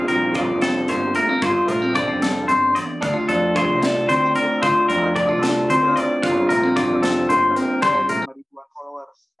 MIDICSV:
0, 0, Header, 1, 5, 480
1, 0, Start_track
1, 0, Tempo, 534283
1, 1276, Time_signature, 6, 3, 24, 8
1, 7422, End_track
2, 0, Start_track
2, 0, Title_t, "Clean electric guitar"
2, 0, Program_c, 0, 27
2, 74, Note_on_c, 0, 70, 62
2, 319, Note_off_c, 0, 70, 0
2, 319, Note_on_c, 0, 74, 68
2, 555, Note_off_c, 0, 74, 0
2, 558, Note_on_c, 0, 69, 77
2, 798, Note_off_c, 0, 69, 0
2, 798, Note_on_c, 0, 72, 62
2, 1035, Note_off_c, 0, 72, 0
2, 1038, Note_on_c, 0, 70, 67
2, 1277, Note_off_c, 0, 70, 0
2, 1277, Note_on_c, 0, 72, 81
2, 1511, Note_off_c, 0, 72, 0
2, 1511, Note_on_c, 0, 70, 64
2, 1752, Note_off_c, 0, 70, 0
2, 1756, Note_on_c, 0, 74, 69
2, 1996, Note_off_c, 0, 74, 0
2, 1998, Note_on_c, 0, 69, 75
2, 2228, Note_on_c, 0, 72, 63
2, 2237, Note_off_c, 0, 69, 0
2, 2471, Note_off_c, 0, 72, 0
2, 2471, Note_on_c, 0, 74, 66
2, 2712, Note_off_c, 0, 74, 0
2, 2712, Note_on_c, 0, 77, 85
2, 2948, Note_off_c, 0, 77, 0
2, 2952, Note_on_c, 0, 69, 69
2, 3197, Note_off_c, 0, 69, 0
2, 3197, Note_on_c, 0, 72, 72
2, 3432, Note_off_c, 0, 72, 0
2, 3432, Note_on_c, 0, 69, 78
2, 3669, Note_off_c, 0, 69, 0
2, 3672, Note_on_c, 0, 72, 67
2, 3910, Note_off_c, 0, 72, 0
2, 3914, Note_on_c, 0, 70, 64
2, 4151, Note_off_c, 0, 70, 0
2, 4154, Note_on_c, 0, 72, 85
2, 4385, Note_off_c, 0, 72, 0
2, 4389, Note_on_c, 0, 70, 64
2, 4628, Note_off_c, 0, 70, 0
2, 4632, Note_on_c, 0, 74, 68
2, 4874, Note_off_c, 0, 74, 0
2, 4874, Note_on_c, 0, 69, 79
2, 5115, Note_off_c, 0, 69, 0
2, 5120, Note_on_c, 0, 72, 64
2, 5352, Note_off_c, 0, 72, 0
2, 5352, Note_on_c, 0, 74, 65
2, 5592, Note_off_c, 0, 74, 0
2, 5592, Note_on_c, 0, 77, 81
2, 5831, Note_on_c, 0, 70, 66
2, 5834, Note_off_c, 0, 77, 0
2, 6073, Note_off_c, 0, 70, 0
2, 6074, Note_on_c, 0, 74, 66
2, 6312, Note_on_c, 0, 69, 78
2, 6315, Note_off_c, 0, 74, 0
2, 6546, Note_off_c, 0, 69, 0
2, 6550, Note_on_c, 0, 72, 63
2, 6788, Note_off_c, 0, 72, 0
2, 6788, Note_on_c, 0, 70, 70
2, 7025, Note_off_c, 0, 70, 0
2, 7029, Note_on_c, 0, 72, 85
2, 7268, Note_off_c, 0, 72, 0
2, 7272, Note_on_c, 0, 70, 69
2, 7422, Note_off_c, 0, 70, 0
2, 7422, End_track
3, 0, Start_track
3, 0, Title_t, "Clean electric guitar"
3, 0, Program_c, 1, 27
3, 0, Note_on_c, 1, 43, 69
3, 0, Note_on_c, 1, 50, 56
3, 0, Note_on_c, 1, 58, 56
3, 0, Note_on_c, 1, 65, 62
3, 80, Note_on_c, 1, 60, 51
3, 294, Note_off_c, 1, 50, 0
3, 304, Note_on_c, 1, 50, 56
3, 312, Note_off_c, 1, 65, 0
3, 315, Note_on_c, 1, 65, 54
3, 558, Note_off_c, 1, 60, 0
3, 562, Note_on_c, 1, 60, 50
3, 792, Note_off_c, 1, 50, 0
3, 800, Note_off_c, 1, 58, 0
3, 803, Note_on_c, 1, 50, 51
3, 809, Note_on_c, 1, 58, 48
3, 1044, Note_off_c, 1, 60, 0
3, 1048, Note_on_c, 1, 57, 52
3, 1160, Note_off_c, 1, 57, 0
3, 1160, Note_on_c, 1, 60, 43
3, 1244, Note_off_c, 1, 43, 0
3, 1250, Note_off_c, 1, 50, 0
3, 1254, Note_off_c, 1, 58, 0
3, 1278, Note_off_c, 1, 60, 0
3, 1281, Note_on_c, 1, 43, 62
3, 1284, Note_off_c, 1, 65, 0
3, 1288, Note_on_c, 1, 65, 57
3, 1508, Note_on_c, 1, 57, 53
3, 1634, Note_off_c, 1, 57, 0
3, 1634, Note_on_c, 1, 60, 41
3, 1749, Note_on_c, 1, 50, 62
3, 1750, Note_off_c, 1, 65, 0
3, 1753, Note_on_c, 1, 62, 47
3, 1867, Note_off_c, 1, 62, 0
3, 1867, Note_on_c, 1, 65, 46
3, 1985, Note_off_c, 1, 43, 0
3, 1996, Note_on_c, 1, 43, 56
3, 2223, Note_off_c, 1, 43, 0
3, 2226, Note_on_c, 1, 41, 54
3, 2468, Note_off_c, 1, 41, 0
3, 2472, Note_on_c, 1, 40, 58
3, 2700, Note_off_c, 1, 65, 0
3, 2704, Note_on_c, 1, 62, 63
3, 2706, Note_off_c, 1, 40, 0
3, 2710, Note_on_c, 1, 38, 72
3, 2716, Note_off_c, 1, 60, 0
3, 2817, Note_off_c, 1, 62, 0
3, 2817, Note_on_c, 1, 65, 52
3, 2959, Note_on_c, 1, 62, 55
3, 3183, Note_off_c, 1, 65, 0
3, 3185, Note_off_c, 1, 50, 0
3, 3189, Note_on_c, 1, 50, 56
3, 3197, Note_on_c, 1, 65, 50
3, 3419, Note_off_c, 1, 62, 0
3, 3423, Note_on_c, 1, 62, 53
3, 3658, Note_on_c, 1, 45, 51
3, 3669, Note_on_c, 1, 60, 50
3, 3903, Note_off_c, 1, 62, 0
3, 3907, Note_on_c, 1, 62, 54
3, 4136, Note_off_c, 1, 38, 0
3, 4147, Note_on_c, 1, 38, 70
3, 4148, Note_off_c, 1, 45, 0
3, 4148, Note_off_c, 1, 65, 0
3, 4152, Note_on_c, 1, 65, 63
3, 4174, Note_off_c, 1, 60, 0
3, 4398, Note_off_c, 1, 62, 0
3, 4402, Note_on_c, 1, 62, 51
3, 4618, Note_off_c, 1, 50, 0
3, 4627, Note_on_c, 1, 50, 59
3, 4628, Note_off_c, 1, 65, 0
3, 4632, Note_off_c, 1, 62, 0
3, 4632, Note_on_c, 1, 62, 49
3, 4749, Note_off_c, 1, 62, 0
3, 4749, Note_on_c, 1, 65, 47
3, 4877, Note_on_c, 1, 62, 53
3, 5117, Note_on_c, 1, 45, 52
3, 5129, Note_on_c, 1, 60, 50
3, 5366, Note_off_c, 1, 62, 0
3, 5370, Note_on_c, 1, 62, 52
3, 5591, Note_off_c, 1, 38, 0
3, 5592, Note_off_c, 1, 65, 0
3, 5596, Note_off_c, 1, 45, 0
3, 5604, Note_on_c, 1, 43, 68
3, 5609, Note_on_c, 1, 65, 66
3, 5839, Note_off_c, 1, 62, 0
3, 5842, Note_on_c, 1, 57, 51
3, 5960, Note_off_c, 1, 57, 0
3, 5960, Note_off_c, 1, 60, 0
3, 5960, Note_on_c, 1, 60, 44
3, 6065, Note_off_c, 1, 50, 0
3, 6076, Note_on_c, 1, 50, 54
3, 6078, Note_off_c, 1, 65, 0
3, 6082, Note_on_c, 1, 65, 57
3, 6299, Note_off_c, 1, 60, 0
3, 6310, Note_on_c, 1, 60, 56
3, 6541, Note_off_c, 1, 50, 0
3, 6552, Note_on_c, 1, 50, 54
3, 6560, Note_on_c, 1, 58, 52
3, 6791, Note_off_c, 1, 60, 0
3, 6795, Note_on_c, 1, 60, 55
3, 7004, Note_off_c, 1, 50, 0
3, 7008, Note_off_c, 1, 58, 0
3, 7010, Note_off_c, 1, 43, 0
3, 7019, Note_on_c, 1, 43, 69
3, 7020, Note_off_c, 1, 65, 0
3, 7023, Note_on_c, 1, 62, 59
3, 7046, Note_off_c, 1, 60, 0
3, 7136, Note_off_c, 1, 62, 0
3, 7136, Note_on_c, 1, 65, 59
3, 7271, Note_on_c, 1, 57, 53
3, 7386, Note_off_c, 1, 57, 0
3, 7386, Note_on_c, 1, 60, 44
3, 7422, Note_off_c, 1, 43, 0
3, 7422, Note_off_c, 1, 60, 0
3, 7422, Note_off_c, 1, 65, 0
3, 7422, End_track
4, 0, Start_track
4, 0, Title_t, "Picked electric bass"
4, 0, Program_c, 2, 34
4, 82, Note_on_c, 2, 34, 91
4, 404, Note_off_c, 2, 34, 0
4, 443, Note_on_c, 2, 29, 73
4, 764, Note_off_c, 2, 29, 0
4, 808, Note_on_c, 2, 31, 81
4, 1019, Note_off_c, 2, 31, 0
4, 1277, Note_on_c, 2, 31, 80
4, 1385, Note_off_c, 2, 31, 0
4, 1513, Note_on_c, 2, 34, 86
4, 1839, Note_off_c, 2, 34, 0
4, 1875, Note_on_c, 2, 29, 80
4, 2200, Note_off_c, 2, 29, 0
4, 2238, Note_on_c, 2, 31, 77
4, 2454, Note_off_c, 2, 31, 0
4, 2714, Note_on_c, 2, 38, 83
4, 2823, Note_off_c, 2, 38, 0
4, 2953, Note_on_c, 2, 41, 91
4, 3279, Note_off_c, 2, 41, 0
4, 3317, Note_on_c, 2, 36, 79
4, 3641, Note_off_c, 2, 36, 0
4, 3677, Note_on_c, 2, 38, 81
4, 3893, Note_off_c, 2, 38, 0
4, 4159, Note_on_c, 2, 38, 89
4, 4266, Note_off_c, 2, 38, 0
4, 4399, Note_on_c, 2, 41, 91
4, 4722, Note_off_c, 2, 41, 0
4, 4764, Note_on_c, 2, 36, 80
4, 5085, Note_off_c, 2, 36, 0
4, 5114, Note_on_c, 2, 38, 80
4, 5331, Note_off_c, 2, 38, 0
4, 5603, Note_on_c, 2, 31, 85
4, 5708, Note_off_c, 2, 31, 0
4, 5841, Note_on_c, 2, 34, 91
4, 6163, Note_off_c, 2, 34, 0
4, 6202, Note_on_c, 2, 29, 75
4, 6523, Note_off_c, 2, 29, 0
4, 6554, Note_on_c, 2, 31, 88
4, 6771, Note_off_c, 2, 31, 0
4, 7036, Note_on_c, 2, 31, 84
4, 7143, Note_off_c, 2, 31, 0
4, 7273, Note_on_c, 2, 34, 94
4, 7422, Note_off_c, 2, 34, 0
4, 7422, End_track
5, 0, Start_track
5, 0, Title_t, "Drums"
5, 74, Note_on_c, 9, 42, 50
5, 164, Note_off_c, 9, 42, 0
5, 310, Note_on_c, 9, 42, 50
5, 318, Note_on_c, 9, 36, 66
5, 400, Note_off_c, 9, 42, 0
5, 408, Note_off_c, 9, 36, 0
5, 553, Note_on_c, 9, 42, 63
5, 560, Note_on_c, 9, 38, 92
5, 642, Note_off_c, 9, 42, 0
5, 650, Note_off_c, 9, 38, 0
5, 792, Note_on_c, 9, 42, 53
5, 882, Note_off_c, 9, 42, 0
5, 1030, Note_on_c, 9, 42, 50
5, 1119, Note_off_c, 9, 42, 0
5, 1276, Note_on_c, 9, 42, 66
5, 1278, Note_on_c, 9, 36, 92
5, 1366, Note_off_c, 9, 42, 0
5, 1368, Note_off_c, 9, 36, 0
5, 1513, Note_on_c, 9, 42, 52
5, 1602, Note_off_c, 9, 42, 0
5, 1754, Note_on_c, 9, 42, 56
5, 1758, Note_on_c, 9, 36, 69
5, 1844, Note_off_c, 9, 42, 0
5, 1848, Note_off_c, 9, 36, 0
5, 1996, Note_on_c, 9, 42, 67
5, 2003, Note_on_c, 9, 38, 93
5, 2086, Note_off_c, 9, 42, 0
5, 2093, Note_off_c, 9, 38, 0
5, 2235, Note_on_c, 9, 42, 55
5, 2325, Note_off_c, 9, 42, 0
5, 2479, Note_on_c, 9, 42, 57
5, 2569, Note_off_c, 9, 42, 0
5, 2717, Note_on_c, 9, 42, 74
5, 2718, Note_on_c, 9, 36, 89
5, 2807, Note_off_c, 9, 42, 0
5, 2808, Note_off_c, 9, 36, 0
5, 2954, Note_on_c, 9, 42, 58
5, 3044, Note_off_c, 9, 42, 0
5, 3197, Note_on_c, 9, 36, 73
5, 3199, Note_on_c, 9, 42, 57
5, 3287, Note_off_c, 9, 36, 0
5, 3289, Note_off_c, 9, 42, 0
5, 3436, Note_on_c, 9, 42, 76
5, 3443, Note_on_c, 9, 38, 93
5, 3526, Note_off_c, 9, 42, 0
5, 3533, Note_off_c, 9, 38, 0
5, 3678, Note_on_c, 9, 42, 56
5, 3768, Note_off_c, 9, 42, 0
5, 3912, Note_on_c, 9, 42, 55
5, 4002, Note_off_c, 9, 42, 0
5, 4157, Note_on_c, 9, 42, 70
5, 4158, Note_on_c, 9, 36, 102
5, 4247, Note_off_c, 9, 42, 0
5, 4248, Note_off_c, 9, 36, 0
5, 4399, Note_on_c, 9, 42, 52
5, 4489, Note_off_c, 9, 42, 0
5, 4635, Note_on_c, 9, 42, 53
5, 4638, Note_on_c, 9, 36, 68
5, 4725, Note_off_c, 9, 42, 0
5, 4728, Note_off_c, 9, 36, 0
5, 4877, Note_on_c, 9, 42, 71
5, 4884, Note_on_c, 9, 38, 94
5, 4966, Note_off_c, 9, 42, 0
5, 4974, Note_off_c, 9, 38, 0
5, 5121, Note_on_c, 9, 42, 56
5, 5211, Note_off_c, 9, 42, 0
5, 5363, Note_on_c, 9, 42, 50
5, 5453, Note_off_c, 9, 42, 0
5, 5601, Note_on_c, 9, 36, 96
5, 5606, Note_on_c, 9, 42, 73
5, 5691, Note_off_c, 9, 36, 0
5, 5696, Note_off_c, 9, 42, 0
5, 5842, Note_on_c, 9, 42, 57
5, 5932, Note_off_c, 9, 42, 0
5, 6079, Note_on_c, 9, 36, 73
5, 6082, Note_on_c, 9, 42, 54
5, 6169, Note_off_c, 9, 36, 0
5, 6171, Note_off_c, 9, 42, 0
5, 6317, Note_on_c, 9, 42, 72
5, 6324, Note_on_c, 9, 38, 96
5, 6407, Note_off_c, 9, 42, 0
5, 6414, Note_off_c, 9, 38, 0
5, 6558, Note_on_c, 9, 42, 59
5, 6648, Note_off_c, 9, 42, 0
5, 6795, Note_on_c, 9, 42, 55
5, 6885, Note_off_c, 9, 42, 0
5, 7028, Note_on_c, 9, 42, 76
5, 7034, Note_on_c, 9, 36, 104
5, 7118, Note_off_c, 9, 42, 0
5, 7124, Note_off_c, 9, 36, 0
5, 7268, Note_on_c, 9, 42, 61
5, 7358, Note_off_c, 9, 42, 0
5, 7422, End_track
0, 0, End_of_file